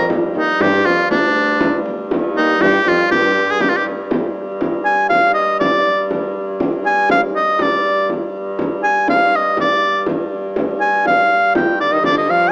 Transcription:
Already playing: G2
0.10 G2, frame drum
0.35 D#2 D#4, frame drum
0.60 G2 G4, frame drum
0.85 F2 F4, frame drum
1.10 D2 D4, frame drum
1.36 frame drum
1.60 frame drum
1.86 frame drum
2.11 frame drum
2.35 D#2 D#4, frame drum
2.61 G2 G4, frame drum
2.85 F2 F4, frame drum
3.11 G2 G4, frame drum
3.51 G#4
3.61 G4, frame drum
3.69 F4
3.77 G4
3.86 frame drum
4.10 G2, frame drum
4.61 frame drum
4.85 G#5
5.10 F5, frame drum
5.34 D#5
5.60 D5, frame drum
6.11 frame drum
6.60 frame drum
6.86 G#5
7.09 F5, frame drum
7.34 D#5, frame drum
7.59 D5, frame drum
7.84 frame drum
8.07 G2, frame drum
8.59 frame drum
8.84 G#5
9.08 F5, frame drum
9.36 D#5
9.57 D5, frame drum
10.06 frame drum
10.56 frame drum
10.81 G#5
11.06 F5, frame drum
11.55 G5, frame drum
11.80 D3 D5, frame drum
11.91 D#3 D#5
12.02 G2 D3 D5, frame drum
12.18 D#5
12.28 F3 F5

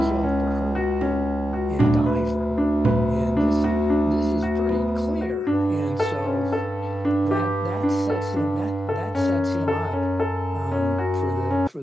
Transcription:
Already playing: C#2 E4
0.23 C#4, frame drum
0.75 F#4
1.01 C#4, frame drum
1.53 F#4
1.79 D2 D4, frame drum
2.06 B4
2.58 D4
2.85 B4, frame drum
3.37 D4
3.64 F#4, frame drum
3.90 D4
4.43 F#4, frame drum
4.69 B3, frame drum
5.21 F#4
5.47 G2 D4
6.00 A4
6.26 C#4
6.52 A4
7.05 D4
7.31 G4
7.83 D4
8.10 A4
8.36 D4
8.89 A4
9.14 F#2 C#4
9.68 A4
9.93 C#4
10.20 A4
10.72 C#4
10.98 F#4
11.51 C#4

